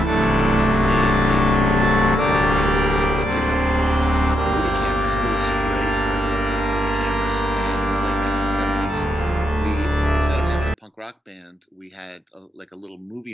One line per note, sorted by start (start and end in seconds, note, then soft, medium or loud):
0.06 2.14 C1 medium
0.06 2.14 C2 medium
0.06 2.14 F#3 soft
0.06 2.14 A3 soft
0.06 2.14 D4 medium
0.06 2.14 A4 loud
2.18 3.22 D1 medium
2.18 3.22 D2 medium
2.18 3.22 G3 soft
2.18 3.22 A#3 soft
2.18 3.22 D4 soft
2.18 3.76 D5 loud
3.25 4.33 D1 medium
3.25 4.33 D2 medium
3.25 4.33 F#3 soft
3.25 4.33 C4 soft
3.25 4.33 D4 soft
3.80 4.28 C5 medium
4.36 8.84 G1 soft
4.36 8.84 G2 soft
4.36 8.84 G3 soft
4.36 8.84 A#3 soft
4.36 8.84 D4 soft
4.36 7.71 A#4 medium
8.88 10.74 D1 medium
8.88 10.74 D2 medium
8.88 10.01 A4 medium
9.17 9.43 F3 soft
9.45 9.72 A3 soft
9.75 10.26 D4 soft
10.04 10.74 E5 medium
10.33 10.57 F3 soft
10.60 10.74 A3 soft